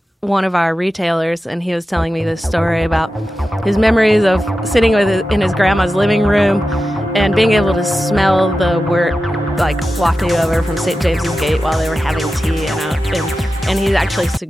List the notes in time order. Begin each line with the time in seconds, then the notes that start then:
1.96 D2 D3 D4 F4 C5
2.20 A2
2.44 D2
2.51 C5
2.57 G2
2.67 A2
2.81 D2
2.91 D2
3.02 F5
3.15 A2
3.39 D2
3.52 G2
3.63 A2
3.76 D2
3.86 D2
4.10 A2
4.34 D2
4.47 G2
4.58 A2
4.71 D2
4.82 D2
5.05 A2
5.29 D2
5.42 G2
5.53 A2
5.66 D2
5.77 D2
6.01 A2
6.24 D2
6.38 G2
6.48 A2
6.61 D2
6.72 D2
6.96 A2
7.20 D2
7.33 G2
7.43 A2
7.57 D2
7.67 D2
7.91 A2
8.15 D2
8.28 G2
8.39 A2
8.52 D2
8.63 D2
8.86 A2
9.10 D2
9.23 G2
9.34 A2
9.47 D2
9.58 D2 G4, kick, shaker
9.71 shaker
9.82 A2, kick, open hi-hat
9.95 shaker
10.05 D2, kick, shaker
10.19 G2, shaker
10.29 A2, open hi-hat
10.42 D2, kick, shaker
10.53 D2, kick, shaker
10.67 shaker
10.77 A2, open hi-hat
10.90 shaker
11.01 D2, kick, shaker
11.14 G2, shaker
11.24 A2, open hi-hat
11.38 D2, open hi-hat, shaker
11.47 D2, kick, shaker
11.61 shaker
11.72 A2, kick, open hi-hat
11.85 shaker
11.96 D2 G5, kick, shaker
12.09 G2, shaker
12.19 A2, open hi-hat
12.32 D2, kick, shaker
12.43 D2, kick, shaker
12.57 open hi-hat, shaker
12.67 A2, open hi-hat
12.80 shaker
12.91 D2, kick, shaker
13.04 G2, shaker
13.15 A2, open hi-hat
13.28 D2, shaker
13.39 D2, kick, shaker
13.52 shaker
13.62 A2, kick, open hi-hat
13.76 shaker
13.86 D2, kick, shaker
13.99 G2, shaker
14.10 A2, open hi-hat
14.23 D2, kick, shaker
14.34 D2, kick, shaker